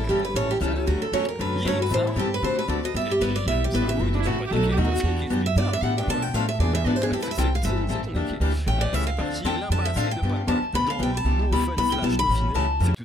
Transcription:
0.09 G1 E3 G3 C#4 E4 G4 A4
0.25 B4
0.34 A1 E3 G3 C#4 E4 A4 C#5
0.51 G4
0.61 C#2 E3 G3 C#4 E4 A4
0.76 C#4 E4 A4
0.86 D2 D3 F#3 A3 C#4 F#4
1.02 A4, muted upright bass stroke
1.12 E2 D3 F#3 A3 C#4 F#4 C#5
1.29 A#4
1.39 F#2 D3 F#3 A3 C#4 F#4 B4
1.65 G2 D3 F#3 A3 C#4 F#4 C#5
1.79 A3 C#4 F#4 B4
1.89 A2 E3 G3 C4 E4 A4
1.94 C5
2.07 E4
2.16 G2 E3 G3 C4 E4 G4 A4
2.34 B4
2.42 D3 A3 C4 F#4 A4 C5
2.59 B4
2.68 D2 D3 A3 C4 F#4 A4 D5
2.83 C4 F#4 A4 D#5
2.94 G2 G3 B3 E4 G4 E5
3.11 G4
3.20 G1 G3 B3 E4 G4 B4
3.36 D5
3.46 B1 G3 B3 E4 G4 E5
3.64 G4
3.72 A1 G3 B3 E4 G4 B4
3.87 B3 E4 G4 E5
3.99 F#1 C3 E3 A3 E4 F#4
4.14 D4
4.20 E4
4.25 A1 C3 E3 A3 E4 F#4
4.46 G4
4.51 B1 B2 F#3 A3 D#4 F#4 A4
4.72 G4
4.77 D#2 B2 F#3 A3 D#4 F#4
4.93 A3 D#4 F#4
5.03 E2 E3 B3 D4 G4
5.30 F#2 E3 B3 D4 G4
5.46 E5
5.56 G2 E3 B3 D4 G4 D5
5.73 E5
5.82 A2 E3 B3 D4 G4 F#5
5.97 B3 D4 G4 G5
6.07 B2 F3 A3 D4 A4 A5
6.22 G5
6.34 A2 B2 F3 A3 D4 A4 F5
6.49 E5
6.59 E2 E3 B3 D4 G#4 D5
6.75 E5
6.85 G#2 E3 B3 D4 G#4 D5
6.96 C5
7.01 B3 D4 G#4
7.11 E2 E3 G3 C4 E4 G4 A4
7.22 B4
7.31 E5
7.37 C2 E3 G3 C4 E4 A4 G5
7.55 F5
7.63 G1 E3 G3 C4 E4 A4 E5
7.88 A1 E3 G3 C4 E4 A4
8.14 E2 E3 A#3 D4 G4
8.29 muted upright bass stroke
8.40 D2 E3 A#3 D4 G4
8.66 A1 C#3 E3 A3 C#4 G4 G5
8.81 D5
8.93 C#2 C#3 E3 A3 C#4 G4 E5
9.07 F5
9.18 D2 D3 F3 C4 D4 A4
9.44 E2 D3 F3 C4 D4 A4 G5
9.70 F2 D3 F3 C4 D4 A4 A5
9.85 E5
9.96 A2 D3 F3 C4 D4 A4 F5
10.11 G5
10.22 G2 D3 F3 B3 D4 G4
10.47 E2 D3 F3 B3 D4 G4 A5
10.61 muted upright bass stroke
10.73 D2 D3 F3 B3 D4 G4 B5
10.90 F5
10.99 B1 D3 F3 B3 D4 G4 G5
11.17 A5
11.24 C2 C3 G3 B3 E4 G4
11.51 D2 C3 G3 B3 E4 G4 B5
11.77 C2 C3 G3 B3 E4 G4 B5
11.92 G5
12.02 B1 C3 G3 B3 E4 G4 A5
12.19 B5
12.28 A1 C#3 E3 A3 C#4 G4
12.54 C#2 C#3 E3 A3 C#4 G4 A5
12.80 F2 C#3 E3 A3 C#4 G4

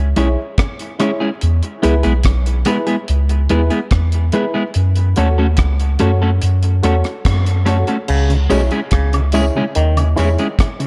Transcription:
Already playing: C#2
0.16 B1 G#3 C#4 E4 G#4 C#5, closed hi-hat
0.58 kick, cross-stick, closed hi-hat
0.79 closed hi-hat
0.99 G#3 C#4 E4 G#4 C#5, cross-stick, closed hi-hat
1.20 G#3 C#4 E4 G#4 C#5
1.41 E2, closed hi-hat
1.63 closed hi-hat
1.82 C#2 G#3 B3 E4 G#4 B4, closed hi-hat
2.03 B1 G#3 B3 E4 G#4, closed hi-hat
2.23 B1, kick, cross-stick, closed hi-hat
2.46 closed hi-hat
2.65 G#3 B3 E4 G#4 B4, closed hi-hat
2.87 G#3 B3 E4 G#4, closed hi-hat
3.08 C#2, closed hi-hat
3.29 closed hi-hat
3.49 D#2 G#3 B3 E4 G#4 B4, closed hi-hat
3.70 G#3 B3 E4 G#4, closed hi-hat
3.91 E2, kick, cross-stick, closed hi-hat
4.12 closed hi-hat
4.32 G#3 B3 E4 G#4 B4, closed hi-hat
4.54 G#3 B3 E4 G#4 B4
4.74 F#2, closed hi-hat
4.96 closed hi-hat
5.16 D#2 A3 C#4 F#4 A4 C#5, closed hi-hat
5.38 A3 C#4 F#4 A4
5.57 C#2, kick, cross-stick, closed hi-hat
5.80 closed hi-hat
5.99 F#2 A3 C#4 F#4 A4 C#5, closed hi-hat
6.22 A3 C#4 F#4 A4
6.42 F#2, closed hi-hat
6.63 closed hi-hat
6.83 E2 A3 C#4 F#4 A4 C#5, closed hi-hat
7.04 cross-stick, closed hi-hat
7.25 F#2, kick, cross-stick, closed hi-hat
7.46 closed hi-hat
7.66 A3 C#4 F#4 A4 C#5, cross-stick, closed hi-hat
7.87 A3 C#4 F#4 A4 C#5, closed hi-hat
8.08 C#2 C#3, crash
8.29 C#3, closed hi-hat
8.50 B1 B2 G#3 C#4 E4 G#4 C#5, closed hi-hat, tambourine
8.71 G#3 C#4 E4 G#4, closed hi-hat
8.91 C#2 C#3, kick, cross-stick, closed hi-hat
9.13 C#3, closed hi-hat, high woodblock
9.32 G#3 C#4 E4 G#4 C#5, closed hi-hat, tambourine
9.55 C#3 G#3 C#4 E4 G#4 C#5
9.75 D#2 D#3, closed hi-hat
9.96 C#3, closed hi-hat, high woodblock
10.16 E2 E3 G#3 C#4 E4 G#4 C#5, closed hi-hat, tambourine
10.38 G#3 C#4 E4 G#4, closed hi-hat
10.59 kick, cross-stick, closed hi-hat
10.80 C#3, closed hi-hat

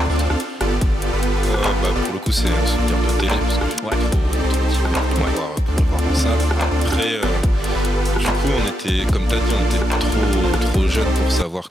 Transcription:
0.09 D2 C4 D4 F4 A4 D5
0.19 closed hi-hat
0.30 D2 C4 D4 F4 A4 F5, cross-stick
0.40 closed hi-hat
0.60 G1 B3 F4 G4 A4 D5, cross-stick, closed hi-hat
0.81 G1 B3 G4 A4, kick, closed hi-hat
1.02 closed hi-hat
1.13 G1 B3 F4 G4 A4 B4
1.23 closed hi-hat
1.43 open hi-hat
1.54 cross-stick
1.64 G1 B3 F4 G4 A4 B4, clap, closed hi-hat
1.85 closed hi-hat
1.96 G1 B3 F4 G4 A4 D5
2.05 closed hi-hat
2.26 kick, closed hi-hat
2.37 A#1 A#3 D4 F4 A4 D5
2.47 closed hi-hat
2.67 closed hi-hat
2.78 A#1 A#3 D4 F4 A4 D5
2.88 closed hi-hat
3.09 open hi-hat
3.20 cross-stick
3.30 clap, closed hi-hat
3.40 A#1 A#3 D4 F4 A4 D5
3.50 closed hi-hat
3.61 A#1 A#3 D4 F4 A4 F5, cross-stick
3.71 closed hi-hat
3.92 A#1 A#3 D4 F4 A4 D5, cross-stick, closed hi-hat
4.12 C2 C4 D#4 G4 A4, kick, closed hi-hat
4.33 closed hi-hat
4.44 C2 C4 D#4 G4 A4 C5
4.54 closed hi-hat
4.74 open hi-hat
4.85 cross-stick
4.95 C2 C4 D#4 G4 A4 C5, clap, closed hi-hat
5.16 closed hi-hat
5.27 C2 C4 D#4 G4 A4 D5
5.37 closed hi-hat
5.57 kick, closed hi-hat
5.68 D2 C4 D4 F4 A4 D5
5.78 kick, closed hi-hat
5.99 closed hi-hat
6.09 D2 C4 D4 F4 A4 D5
6.19 closed hi-hat
6.40 open hi-hat
6.51 cross-stick
6.61 clap, closed hi-hat
6.71 D2 C4 D4 F4 A4 D5
6.81 closed hi-hat
6.92 D2 C4 D4 F4 A4 F5, cross-stick
7.02 closed hi-hat
7.23 G1 B3 F4 G4 A4 D5, cross-stick, closed hi-hat
7.43 G1 B3 F4 A4, kick, closed hi-hat
7.64 closed hi-hat
7.75 G1 B3 F4 G4 A4 B4
7.85 closed hi-hat
8.05 open hi-hat
8.16 cross-stick
8.26 G1 B3 F4 G4 A4 B4, clap, closed hi-hat
8.47 closed hi-hat
8.58 G1 B3 F4 G4 A4 D5
8.68 closed hi-hat
8.88 kick, closed hi-hat
8.99 A#1 A#3 D4 F4 A4 D5
9.09 kick, closed hi-hat
9.30 closed hi-hat
9.40 A#1 A#3 D4 F4 A4 D5
9.50 closed hi-hat
9.71 open hi-hat
9.82 cross-stick
9.92 clap, closed hi-hat
10.02 A#1 A#3 D4 F4 A4 D5
10.12 A#1 A#3 D4 F4 A4 F5, closed hi-hat
10.23 cross-stick
10.33 closed hi-hat
10.43 A#1 A#3 D4 F4 A4 C5
10.53 A#1 A#3 D4 F4 A4 F5, cross-stick, closed hi-hat
10.74 C2 C4 D#4 G4 A4 D5, kick, closed hi-hat
10.95 closed hi-hat
11.05 C2 C4 D#4 G4 A4 C5
11.16 closed hi-hat
11.36 open hi-hat

